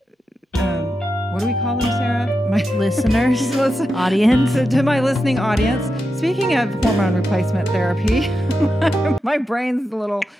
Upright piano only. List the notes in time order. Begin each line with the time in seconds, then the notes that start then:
0.55 F4 D5 A#5 B5
5.57 D#3 A#3 D4
6.42 A#4
6.83 D#3 A#3 D4 F4
7.26 D#4
7.64 A4
7.68 A#4
8.12 F4
8.51 D#4
8.93 D#4 G4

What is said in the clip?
um, what do we call them, Sarah? My Listeners, Listen- audience. So to my listening audience, speaking of hormone replacement therapy, my, my brain's a little.